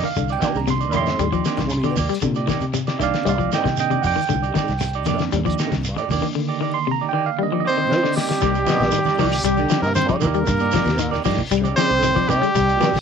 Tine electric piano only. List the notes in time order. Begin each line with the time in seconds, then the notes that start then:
Already playing: D#3 A#3 D4
0.05 F5
0.32 G5
0.42 D#3 A#3 D4
0.57 A#5
0.70 C6
0.92 B5
0.97 C6
1.45 D#3 A#3 D4
2.99 D#3 A#3 D4 D5 E5
3.03 F5
3.29 D5 F5
3.54 D#5 G5
3.78 D#3 A#3 D4 D#5 G5
4.02 F#5
4.07 G5
5.07 D#3 A#3 D4
6.11 D#3 A#3 D4
6.37 D3 D#3 A#3
6.74 C6
6.91 A#5
7.09 G5
7.26 F5
7.40 D#3 A#3 D4 D#5
7.60 D#5